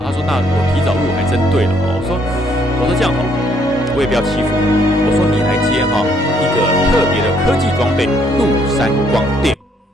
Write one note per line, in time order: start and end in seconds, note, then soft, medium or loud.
0.06 2.03 F#1 medium
0.06 2.05 F#2 medium
0.06 0.28 F#2 medium
0.06 2.04 F#2 medium
0.06 1.99 E3 medium
0.06 1.99 A#3 medium
0.06 1.35 D#4 loud
0.06 1.35 D#5 medium
0.06 1.99 E5 medium
0.06 0.72 F#5 medium
0.22 2.05 C#3 soft
0.29 0.49 C#4 soft
0.29 0.49 E4 soft
0.29 0.49 A#4 soft
0.40 2.34 C#4 soft
0.51 0.70 C#4 soft
0.51 0.70 E4 soft
0.51 0.71 A#4 medium
0.57 1.85 E4 soft
0.72 0.92 C#4 soft
0.72 0.92 E4 soft
0.72 1.68 A#4 medium
0.72 0.92 A#4 soft
0.72 1.05 E5 medium
0.88 1.52 C#5 medium
0.95 1.14 C#4 soft
0.95 1.14 E4 soft
0.95 1.15 A#4 soft
1.04 1.38 D#5 medium
1.04 2.05 F#5 medium
1.16 1.35 C#4 soft
1.16 1.36 E4 soft
1.16 1.36 A#4 soft
1.21 2.05 A#5 medium
1.36 1.58 C#4 soft
1.36 2.03 E4 medium
1.36 1.58 E4 soft
1.36 1.58 A#4 medium
1.36 2.03 C#5 medium
1.36 2.05 E5 medium
1.36 2.02 E5 medium
1.53 2.84 C#5 medium
1.61 1.80 C#4 soft
1.61 1.80 E4 soft
1.61 1.80 A#4 soft
1.69 2.05 A#4 medium
1.82 2.01 C#4 soft
1.82 2.02 E4 soft
1.82 2.05 E4 medium
1.82 2.02 A#4 medium
2.02 3.96 B1 medium
2.02 2.25 B1 medium
2.02 4.02 B2 medium
2.02 3.97 B2 medium
2.02 6.00 D#3 medium
2.02 3.84 C#4 medium
2.02 3.32 F#4 loud
2.02 2.35 B4 medium
2.02 3.97 D#5 medium
2.02 3.31 F#5 medium
2.19 4.03 F#3 medium
2.25 2.44 C#4 medium
2.25 2.45 D#4 medium
2.25 2.45 B4 medium
2.36 4.03 C#4 medium
2.36 3.35 D#5 medium
2.48 2.67 C#4 medium
2.48 2.67 D#4 soft
2.48 3.84 D#4 medium
2.48 2.67 B4 medium
2.68 2.89 C#4 soft
2.68 2.89 D#4 soft
2.68 3.67 B4 medium
2.68 2.89 B4 medium
2.85 3.51 C#5 medium
2.92 3.11 C#4 soft
2.92 3.11 D#4 soft
2.92 3.11 B4 medium
3.00 3.33 D#5 medium
3.14 3.33 C#4 soft
3.14 3.33 D#4 soft
3.14 3.33 B4 medium
3.18 5.19 B5 medium
3.35 3.99 C#4 loud
3.35 3.55 C#4 medium
3.35 3.55 D#4 medium
3.35 3.55 B4 medium
3.35 4.00 C#5 medium
3.35 4.01 C#5 medium
3.35 5.00 D#5 medium
3.52 4.03 C#5 medium
3.58 3.77 C#4 soft
3.58 3.77 D#4 medium
3.58 3.77 B4 medium
3.80 3.99 C#4 medium
3.80 3.99 D#4 medium
3.80 3.99 B4 medium
3.85 4.48 D#4 medium
3.99 6.00 G#1 medium
3.99 6.07 G#2 medium
3.99 4.21 G#2 medium
3.99 6.01 G#2 medium
3.99 6.01 B3 medium
3.99 5.36 D#4 loud
3.99 4.14 B4 medium
3.99 4.32 B4 medium
3.99 5.34 D#5 loud
4.15 6.07 D#3 medium
4.15 4.32 D#5 medium
4.24 4.43 B3 medium
4.24 4.43 D#4 medium
4.24 4.43 B4 medium
4.31 5.86 B3 medium
4.31 4.48 B4 medium
4.31 4.65 D#5 medium
4.46 4.65 B3 medium
4.46 4.65 D#4 medium
4.46 4.82 D#4 medium
4.46 4.65 B4 medium
4.46 4.65 D#5 medium
4.65 4.87 B3 medium
4.65 4.88 D#4 medium
4.65 4.98 B4 medium
4.65 4.81 B4 medium
4.65 5.53 B4 medium
4.65 4.88 B4 medium
4.81 5.00 D#5 medium
4.91 5.12 B3 medium
4.91 5.12 D#4 medium
4.91 5.12 B4 medium
4.98 5.17 B4 medium
4.98 5.35 B4 medium
4.98 5.35 D#5 medium
5.14 5.35 B3 medium
5.14 5.35 D#4 medium
5.14 5.36 B4 medium
5.14 5.36 D#5 medium
5.20 6.07 B5 medium
5.35 5.58 B3 medium
5.35 5.58 D#4 medium
5.35 5.52 B4 medium
5.35 6.04 B4 loud
5.35 5.58 B4 medium
5.35 7.12 D#5 medium
5.35 6.07 D#5 medium
5.35 6.04 B5 loud
5.53 6.07 B4 medium
5.53 5.70 D#5 medium
5.61 5.81 B3 medium
5.61 5.81 D#4 medium
5.61 5.81 B4 medium
5.68 6.07 D#4 medium
5.68 5.86 B4 medium
5.83 6.03 B3 medium
5.83 6.02 D#4 medium
5.83 6.03 B4 medium
5.83 6.03 D#5 medium
5.87 6.07 B3 medium
6.01 8.05 F#1 medium
6.01 8.07 F#2 medium
6.01 8.05 F#2 medium
6.01 6.26 F#2 medium
6.01 8.01 E3 medium
6.01 9.54 C#4 medium
6.01 7.35 A#4 loud
6.01 6.18 F#5 medium
6.01 7.38 A#5 loud
6.19 8.03 C#3 medium
6.19 6.36 E5 medium
6.27 6.47 C#4 medium
6.27 6.47 E4 medium
6.27 6.47 F#4 medium
6.35 6.53 F#5 medium
6.49 6.69 C#4 medium
6.49 6.69 E4 medium
6.49 6.69 F#4 medium
6.49 6.69 E5 medium
6.54 7.85 E4 medium
6.68 6.91 C#4 medium
6.68 6.91 E4 medium
6.68 7.69 F#4 medium
6.68 6.92 F#4 medium
6.68 6.85 F#5 medium
6.86 7.52 C#5 medium
6.86 7.03 E5 medium
6.95 7.14 C#4 medium
6.95 7.14 E4 medium
6.95 7.15 F#4 medium
7.04 7.21 F#5 medium
7.16 7.36 C#4 medium
7.16 7.36 E4 medium
7.16 7.36 F#4 medium
7.16 7.37 E5 medium
7.20 8.07 F#5 medium
7.36 7.58 C#4 medium
7.36 7.58 E4 medium
7.36 8.05 F#4 loud
7.36 7.59 F#4 medium
7.36 7.71 E5 medium
7.36 7.53 F#5 medium
7.36 8.04 F#5 medium
7.53 8.90 C#5 medium
7.53 7.70 E5 medium
7.60 7.80 C#4 medium
7.60 7.80 E4 soft
7.60 7.81 F#4 medium
7.70 8.07 F#4 medium
7.70 8.04 D#5 medium
7.70 7.88 F#5 medium
7.83 8.03 C#4 medium
7.83 8.03 E4 soft
7.83 8.07 E4 medium
7.83 8.03 F#4 medium
7.88 8.05 E5 medium
8.04 9.54 C#2 medium
8.04 8.28 C#2 medium
8.04 9.54 C#3 medium
8.04 9.54 D#3 medium
8.04 9.09 G#4 loud
8.04 8.38 C#5 medium
8.04 8.21 C#5 medium
8.04 9.08 G#5 medium
8.21 9.54 G#3 medium
8.21 8.39 D#5 medium
8.29 8.49 C#4 medium
8.29 8.49 D#4 medium
8.29 8.50 G#4 medium
8.38 9.54 C#4 medium
8.38 8.74 B4 medium
8.38 8.56 C#5 medium
8.52 8.72 C#4 medium
8.52 8.72 D#4 medium
8.52 8.72 G#4 medium
8.56 9.54 D#3 medium
8.56 8.74 D#5 medium
8.73 8.96 C#4 soft
8.73 8.96 D#4 medium
8.73 9.54 G#4 medium
8.73 8.96 G#4 medium
8.73 8.90 C#5 medium
8.73 9.09 C#5 medium
8.89 9.54 C#5 medium
8.89 9.08 D#5 medium
8.99 9.19 C#4 soft
8.99 9.20 D#4 soft
8.99 9.20 G#4 medium
9.07 9.45 A#4 medium
9.07 9.26 C#5 medium
9.07 9.44 D#5 medium
9.07 9.44 A#5 medium
9.22 9.43 C#4 soft
9.22 9.43 D#4 soft
9.22 9.44 G#4 medium
9.22 9.44 D#5 medium
9.27 9.54 G#5 medium
9.42 9.54 C#4 soft
9.42 9.54 G#4 loud
9.42 9.54 C#5 medium
9.42 9.54 E5 medium
9.42 9.54 G#5 medium
9.46 9.54 D#4 soft
9.46 9.54 G#4 medium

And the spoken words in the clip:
他说那我提早入还真对了哈。我说我说这样好了，我也不要欺负你。我说你来接哈。”一个特别的科技装备——陆山光电。